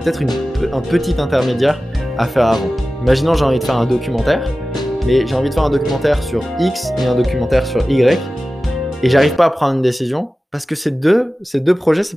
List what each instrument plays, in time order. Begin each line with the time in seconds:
Already playing: tonewheel organ A#3 C4 F4 G4
0.00 clean electric guitar A#3 C4 G4, soft synth lead A#4, closed hi-hat
0.14 picked electric bass D2
0.27 clean electric guitar D#3 A#3 C4 G4, soft synth lead G4, snare, closed hi-hat
0.55 picked electric bass C2, clean electric guitar C4 G4, soft synth lead A4, kick, closed hi-hat
0.59 clean electric guitar A#3
0.83 picked electric bass A#1, clean electric guitar D#3 A#3 C4 G4, soft synth lead A#4, closed hi-hat
0.98 snare
1.11 clean electric guitar C4 G4, muted picked electric bass stroke, kick, closed hi-hat
1.15 clean electric guitar A#3
1.27 picked electric bass F2
1.38 clean electric guitar D#3 A#3 C4 G4, snare, closed hi-hat
1.54 picked electric bass G2
1.66 picked electric bass A1, clean electric guitar A#3 C4 G4, closed hi-hat
1.82 picked electric bass A#1
1.93 picked electric bass C2, clean electric guitar C3 A#3, tonewheel organ D4 D#4 G4, kick, closed hi-hat
1.97 clean electric guitar D#4 G4, tonewheel organ A#4, soft synth lead C5
2.23 clean electric guitar A#3 D#4 G4, soft synth lead A#4, closed hi-hat
2.37 picked electric bass D#2
2.51 clean electric guitar C3 A#3 D#4 G4, snare, closed hi-hat
2.55 soft synth lead G4
2.78 picked electric bass C2, clean electric guitar A#3 D#4 G4, soft synth lead G4, kick, closed hi-hat
3.06 picked electric bass G1, clean electric guitar C3 A#3 D#4 G4, kick, closed hi-hat
3.11 soft synth lead G4
3.22 snare
3.34 picked electric bass D#2, clean electric guitar A#3 D#4 G4, soft synth lead A4, kick, closed hi-hat
3.61 picked electric bass A#1, clean electric guitar C3 A#3 D#4, snare, closed hi-hat
3.65 clean electric guitar G4, soft synth lead A#4
3.90 picked electric bass A#1, clean electric guitar A#3 D#4 G4, closed hi-hat
4.18 picked electric bass C2, clean electric guitar C3 A#3 D#4 G4, soft synth lead C5, kick, closed hi-hat
4.44 clean electric guitar A#3 D#4 G4, kick, closed hi-hat
4.49 soft synth lead A#4
4.60 picked electric bass A#1
4.71 clean electric guitar C3 A#3 D#4 G4, snare, closed hi-hat
4.77 soft synth lead G4
5.00 picked electric bass A1, clean electric guitar A#3 D#4 G4, kick, closed hi-hat
5.05 soft synth lead G4
5.27 picked electric bass G1, clean electric guitar C3 A#3 D#4 G4, closed hi-hat
5.32 soft synth lead G4
5.54 picked electric bass A#1, clean electric guitar A#3 D#4 G4, kick, closed hi-hat
5.59 soft synth lead A4
5.73 closed hi-hat
5.83 picked electric bass A#1, clean electric guitar C3 A#3 D#4 G4, soft synth lead A#4, closed hi-hat
5.87 snare
6.10 picked electric bass D#2, clean electric guitar A#3 C4 G4, tonewheel organ C4 F4, kick
6.15 tonewheel organ G4 A#4, closed hi-hat
6.39 clean electric guitar D#3 A#3 C4 G4, soft synth lead F5, closed hi-hat
6.67 clean electric guitar A#3 C4 G4, closed hi-hat
6.83 picked electric bass C2, soft synth lead D#5
6.95 clean electric guitar D#3 A#3 C4 G4, snare, closed hi-hat
7.24 picked electric bass D#2, clean electric guitar A#3 C4 G4, soft synth lead C5, kick, closed hi-hat
7.52 picked electric bass A#1, clean electric guitar D#3 A#3 C4 G4, kick, closed hi-hat
7.80 picked electric bass A#1, clean electric guitar C4 G4, soft synth lead A#4, kick, closed hi-hat
7.84 clean electric guitar A#3
7.96 closed hi-hat
8.08 picked electric bass G2, clean electric guitar D#3 A#3 C4 G4, snare, closed hi-hat
8.36 picked electric bass C2, clean electric guitar A#3 C4 G4, closed hi-hat
8.64 picked electric bass D#2, clean electric guitar D#3 A#3 C4 G4, soft synth lead C5, kick, closed hi-hat
8.92 clean electric guitar A#3 C4 G4, soft synth lead A#4, closed hi-hat
9.06 picked electric bass F2
9.18 clean electric guitar D#3 A#3 C4 G4, snare, closed hi-hat